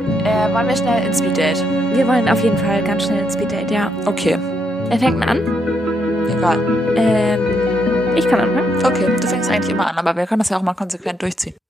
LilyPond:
<<
  \new Staff \with { instrumentName = "Violin" } { \time 3/4 \key e \major \tempo 4 = 74 cis''2.~ | cis''2~ cis''8. r16 | b'2.~ | b'2. | }
  \new Staff \with { instrumentName = "Synth pluck" } { \time 3/4 \key e \major r2. | r2. | e'16 b'16 gis'16 b'16 e'16 r8 gis'16 e'16 b'16 e''16 r16 | b'16 fis''16 dis''16 fis''16 b'16 r8 dis''16 b'16 fis''16 b''16 r16 | }
  \new Staff \with { instrumentName = "Felt piano" } { \time 3/4 \key e \major \tuplet 3/2 { a,,8 fis'8 cis'8 b8 cis'8 fis'8 cis'8 fis'8 a,8 } | \tuplet 3/2 { a,,8 fis'8 cis'8 b8 cis'8 fis'8 cis'8 fis'8 a,8 } | e,16 <e' gis'>16 b16 <e' gis'>8 <e' gis'>16 b,16 <e' gis'>16 b16 <e' gis'>16 b,16 <e' gis'>16 | b,,16 <dis' fis'>16 b16 <dis' fis'>8 <dis' fis'>16 fis,16 <dis' fis'>16 b16 <dis' fis'>16 fis,16 <dis' fis'>16 | }
  \new Staff \with { instrumentName = "Viola" } { \time 3/4 \key e \major cis'2.~ | cis'2~ cis'8. r16 | e'2. | dis'2. | }
  \new Staff \with { instrumentName = "Cello" } { \clef bass \time 3/4 \key e \major fis2.~ | fis2~ fis8. r16 | gis2. | fis2. | }
>>